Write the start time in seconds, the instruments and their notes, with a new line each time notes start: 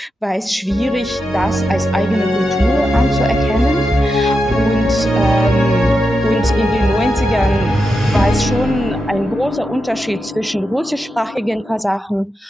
0.69 double bass section F#1, cello section F#2, woodwind section C#4 F#4 A#4 C#5, french horn section C#4, viola section A#4 C#5, violin section C#5, taiko
1.17 french horn section D#4, violin section D#5
1.42 taiko
1.64 french horn section C#4, violin section C#5
2.12 french horn section F#4, violin section F#5
2.59 double bass section C#2, cello section C#3, french horn section F4, woodwind section F4 G#4, viola section G#4, violin section F5, taiko
2.96 taiko
3.32 taiko
3.55 french horn section F4, violin section F5, taiko
3.91 taiko
4.03 french horn section G#4, violin section G#5
4.51 double bass section A#1, cello section A#2, french horn section C#4, viola section A#4 C#5, violin section C#5, woodwind section A#5, taiko
4.87 taiko
4.98 french horn section D#4, violin section D#5
5.23 taiko
5.46 french horn section C#4, violin section C#5, taiko
5.83 taiko
6.19 french horn section C#4, violin section C#5
6.42 double bass section G#1, cello section G#2, woodwind section B3 D#4 D#5, french horn section G#4, viola section B4, violin section G#5, taiko, cymbal swell
6.67 timpani G#2
6.74 timpani G#2
6.80 timpani G#2, taiko
6.90 timpani G#2
6.98 timpani G#2
7.06 timpani G#2
7.13 timpani G#2, taiko
7.20 timpani G#2
7.28 timpani G#2
7.36 timpani G#2
7.41 timpani G#2, taiko
7.50 timpani G#2, taiko low
7.59 timpani G#2
7.66 timpani G#2, taiko low
7.75 timpani G#2
7.82 timpani G#2
7.90 timpani G#2, taiko low-mid
7.98 timpani G#2
8.03 timpani G#2, taiko low-mid
8.13 double bass section G#1, timpani G#2, cello section G#2, woodwind section B3 D#4 A#4 D#5, viola section B3 A#4, french horn section G#4, violin section G#5, taiko, tam-tam, impact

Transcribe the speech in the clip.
war es schwierig, das als eigene Kultur anzuerkennen. Und, ähm, und in den 90ern war es schon ein großer Unterschied zwischen russischsprachigen Kasachen